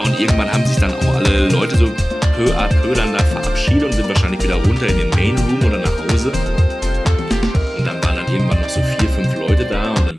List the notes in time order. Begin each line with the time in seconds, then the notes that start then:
Already playing: C5 D#5 G5 D#6
0.05 C3, open hi-hat, cabasa
0.17 C4 D#4 G4 D#5, closed hi-hat, cabasa
0.29 C2 D#5, kick, clap, closed hi-hat, cabasa
0.41 closed hi-hat, cabasa
0.53 C3 D#5, open hi-hat, cabasa
0.65 C3 C4 D#4 G4 D#5, closed hi-hat, cabasa
0.77 C2 C5, kick, closed hi-hat, cabasa
0.89 clap, closed hi-hat, cabasa
1.01 C3 C4 D#4 G4 D#5, kick, open hi-hat, high tom, cabasa
1.14 closed hi-hat, cabasa
1.26 C2, kick, clap, closed hi-hat, high tom, cabasa
1.38 C4 D#4 G4 D#5, closed hi-hat, cabasa
1.50 C3 A#4, open hi-hat, high tom, cabasa
1.62 closed hi-hat, cabasa
1.74 D2 A3 D4 F4 C5 F5 A5 D6, kick, closed hi-hat, cabasa
1.86 closed hi-hat, cabasa
1.98 D1, kick, open hi-hat, cabasa
2.10 A3 D4 F4 C5, closed hi-hat, cabasa
2.22 D2 D5, kick, clap, closed hi-hat, cabasa
2.35 closed hi-hat, cabasa
2.47 D1, open hi-hat, high tom, cabasa
2.59 D1 A3 D4 F4 C5, closed hi-hat, cabasa
2.71 D2 C5, kick, closed hi-hat, cabasa
2.83 closed hi-hat, cabasa
2.95 D1 A3 D4 F4 A4 C5, open hi-hat, cabasa
3.07 closed hi-hat, cabasa
3.19 D2 C5, kick, clap, closed hi-hat, cabasa
3.31 A3 D4 F4 C5, closed hi-hat, high tom, cabasa
3.43 D1, open hi-hat, cabasa
3.56 closed hi-hat, cabasa
3.68 G2 G3 A#3 D4 A#4 D5 G5, kick, closed hi-hat, cabasa
3.80 closed hi-hat, cabasa
3.92 G1, open hi-hat, cabasa
4.04 G3 A#3 D4 A#4, closed hi-hat, cabasa
4.16 G2, kick, clap, closed hi-hat, cabasa
4.28 closed hi-hat, cabasa
4.40 G1 A#4, open hi-hat, cabasa
4.52 G1 G3 A#3 D4 A#4, closed hi-hat, cabasa
4.64 G2 G4, kick, closed hi-hat, cabasa
4.77 clap, closed hi-hat, cabasa
4.89 G1 G3 A#3 D4 A#4, kick, open hi-hat, high tom, cabasa
5.01 closed hi-hat, cabasa
5.13 G2 G4, kick, clap, closed hi-hat, high tom, cabasa
5.25 G3 A#3 D4 A#4, closed hi-hat, cabasa
5.37 G1, open hi-hat, high tom, cabasa
5.49 closed hi-hat, cabasa
5.61 D#2 G3 A#3 D#4 A#4 C5 D#5 D#6, kick, closed hi-hat, cabasa
5.73 closed hi-hat, cabasa
5.85 D#1 A#4, kick, open hi-hat, cabasa
5.98 G3 A#3 D#4 A#4, closed hi-hat, cabasa
6.10 D#2 A#4, kick, clap, closed hi-hat, cabasa
6.22 closed hi-hat, cabasa
6.34 D#1 C5, open hi-hat, high tom, cabasa
6.46 D#1 G3 C4 F4 A4, closed hi-hat, cabasa
6.58 F2 A4 F5 C6, kick, closed hi-hat, cabasa
6.70 closed hi-hat, cabasa
6.82 F1 G3 C4 F4 A4, open hi-hat, cabasa
6.94 closed hi-hat, cabasa
7.06 F2 A4, kick, clap, closed hi-hat, cabasa
7.18 G3 C4 F4 A4, closed hi-hat, high tom, cabasa
7.30 F1 G4, snare, open hi-hat, cabasa
7.43 snare, closed hi-hat, cabasa
7.55 C2 C4 D#4 G4 A#4 C5 D#5 G5 C6, kick, closed hi-hat, crash
7.67 closed hi-hat
7.79 C3, closed hi-hat
7.87 C5
7.91 C4 D#4 G4 D#5, closed hi-hat
8.03 C2, kick, clap, closed hi-hat
8.15 C5, closed hi-hat
8.27 C3, closed hi-hat
8.39 C3 C4 D#4 G4 D#5, closed hi-hat
8.51 C2 D5, kick, closed hi-hat
8.64 clap, closed hi-hat
8.76 C3 C4 D#4 G4 D#5, kick, closed hi-hat
8.88 closed hi-hat
9.00 C2 C5, kick, clap, closed hi-hat
9.12 C4 D#4 G4 D#5, closed hi-hat
9.24 C3, closed hi-hat
9.36 closed hi-hat
9.48 D2 C4 F#4 A4 D5 F#5 A5 D6, kick, closed hi-hat
9.60 closed hi-hat
9.72 D1 C5, closed hi-hat
9.84 C4 F#4 A4 D5, closed hi-hat
9.97 D2, kick, clap, closed hi-hat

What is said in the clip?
und irgendwann haben sich dann auch alle Leute so peu à peu dann da verabschiedet und sind wahrscheinlich wieder runter in den Main Room oder nach Hause. Und dann waren dann irgendwann noch so vier, fünf Leute da und dann